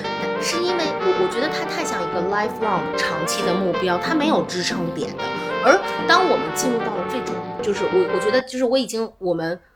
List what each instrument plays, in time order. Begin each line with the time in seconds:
Already playing: double bass G1
0.04 tenor saxophone G3, trumpet A#4
0.19 nylon-string guitar D4 G4 A#4, cowbell, high conga, short guiro
0.36 tenor saxophone A3, trumpet C5, short guiro
0.51 double bass A#1, tenor saxophone A#3, trumpet D5, cowbell, high conga, long guiro
0.67 tenor saxophone G3, trumpet A#4
0.84 double bass A#1, nylon-string guitar D4 G4 A#4, cowbell, high conga, short guiro
0.99 tenor saxophone F#3, trumpet A4, short guiro
1.16 double bass D2, cowbell, high conga
1.32 tenor saxophone D3, trumpet F#4
1.48 nylon-string guitar D4 F#4 A4, cowbell, high conga, short guiro
1.65 tenor saxophone D#3, trumpet G4, short guiro
1.79 double bass F#2, tenor saxophone F#3, trumpet A4, cowbell, high conga, long guiro
2.12 double bass F#2, nylon-string guitar D4 F#4 A4, cowbell, high conga, low conga, short guiro
2.29 short guiro
2.44 double bass G1, cowbell, high conga, long guiro
2.61 tenor saxophone G3, trumpet A#4
2.76 nylon-string guitar D4 G4 A#4, cowbell, high conga, short guiro
2.93 tenor saxophone G3, trumpet C5, short guiro
3.08 double bass A#1, cowbell, high conga, long guiro
3.25 tenor saxophone A#3, trumpet D5
3.41 double bass A#1, nylon-string guitar D4 G4 A#4, cowbell, high conga, low timbale, short guiro
3.58 short guiro
3.73 double bass F1, tenor saxophone A3, trumpet C5, cowbell, high conga, long guiro
3.89 tenor saxophone F3, trumpet A4
4.05 nylon-string guitar C4 F4 A4, cowbell, high conga, short guiro
4.22 short guiro
4.37 double bass A1, cowbell, long guiro
4.70 double bass D2, nylon-string guitar C4 F4 C5, cowbell, high conga, low conga, short guiro
4.86 low conga, short guiro
5.02 double bass G1, cowbell, high conga, long guiro
5.18 tenor saxophone G3, trumpet A#4
5.34 nylon-string guitar D4 G4 A#4, cowbell, high conga, short guiro
5.50 tenor saxophone A3, trumpet C5, short guiro
5.66 double bass A#1, tenor saxophone A#3, trumpet D5, cowbell, high conga, long guiro
5.83 tenor saxophone G3, trumpet A#4
5.98 double bass A#1, nylon-string guitar D4 G4 A#4, cowbell, high conga, low timbale, short guiro
6.14 tenor saxophone F#3, trumpet A4, short guiro
6.30 double bass D2, cowbell, high conga, long guiro
6.48 tenor saxophone D3, trumpet F#4
6.62 nylon-string guitar D4 F#4 A4, cowbell, high conga, short guiro
6.79 tenor saxophone D#3, trumpet G4, short guiro
6.95 double bass F#2, tenor saxophone F#3, trumpet A4, cowbell, high conga, long guiro
7.27 double bass A1, nylon-string guitar D4 F#4 A4, cowbell, high conga, low conga, low timbale, short guiro
7.43 short guiro
7.59 double bass G1, cowbell, high conga, long guiro
7.75 tenor saxophone G3, trumpet A#4
7.91 nylon-string guitar D4 G4 A#4, cowbell, high conga, short guiro
8.08 tenor saxophone G3, trumpet C5, short guiro
8.23 double bass A#1, cowbell, high conga, long guiro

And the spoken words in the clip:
但是因为我我觉得它太像一个 lifelong 的长期的目标，它没有支撑点的。而当我们进入到了这种，就是我我觉得就是我已经我们。